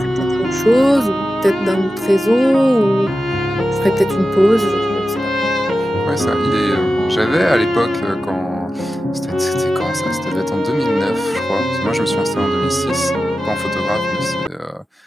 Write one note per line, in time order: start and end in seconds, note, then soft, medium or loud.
0.00 3.02 C2 medium
0.00 0.46 F#4 medium
0.18 0.59 C3 soft
0.44 0.85 D#3 soft
0.44 0.94 F4 medium
0.70 1.11 G#3 soft
0.94 1.49 D#4 medium
0.94 1.38 D#4 soft
1.20 1.63 G#3 soft
1.47 1.90 D#4 soft
1.47 1.76 F4 medium
1.74 2.17 G#3 soft
1.74 1.99 F#4 medium
2.00 2.44 D#4 soft
2.00 2.55 F4 medium
2.28 2.70 G#3 soft
2.54 2.96 D#3 soft
2.54 3.08 D#4 medium
2.80 3.06 C3 soft
3.07 6.17 C#2 medium
3.07 3.61 F4 medium
3.32 3.74 G#2 soft
3.58 4.00 F3 soft
3.58 4.12 A#4 medium
3.84 4.26 G#3 soft
4.09 4.52 C#4 soft
4.09 5.17 G#4 medium
4.37 4.79 F4 soft
4.62 5.04 C#4 soft
4.89 5.31 G#3 soft
5.15 5.57 C#4 soft
5.15 5.71 C5 medium
5.42 5.84 G#3 soft
5.67 6.10 F3 soft
5.67 6.21 A#4 medium
5.93 6.20 G#2 soft
6.20 9.24 F2 medium
6.20 6.76 G#4 medium
6.45 6.87 C#3 soft
6.71 7.13 F3 soft
6.75 7.28 F#4 medium
6.97 7.39 G#3 soft
7.22 7.64 C#4 soft
7.22 8.28 F4 medium
7.50 7.91 F4 soft
7.75 8.16 C#4 soft
8.01 8.42 G#3 soft
8.28 8.68 C#4 soft
8.52 8.93 G#3 soft
8.79 9.19 F3 soft
9.04 9.29 C#3 soft
9.29 11.31 F#2 medium
9.29 9.81 F#4 medium
9.55 9.96 C#3 soft
9.80 10.21 D#3 soft
9.80 10.24 C5 medium
10.06 10.47 A#3 soft
10.24 10.32 C5 soft
10.30 10.72 C#4 soft
10.30 11.37 A#4 medium
10.56 10.98 D#4 soft
10.83 11.24 C#4 soft
11.09 11.35 A#3 soft
11.33 12.34 F#2 medium
11.33 11.87 C5 medium
11.59 12.01 C3 soft
11.84 12.27 D#3 soft
11.84 12.36 A#4 medium
12.10 12.37 G#3 soft
12.36 14.47 F2 medium
12.36 12.91 G#4 medium
12.62 13.05 C#3 soft
12.88 13.31 F3 soft
12.88 13.16 C#5 medium
13.14 13.57 G#3 soft
13.14 13.40 A#4 medium
13.40 13.84 C#4 soft
13.40 14.47 C5 medium
13.65 14.09 G#3 soft
13.93 14.36 F3 soft
14.19 14.47 C#3 soft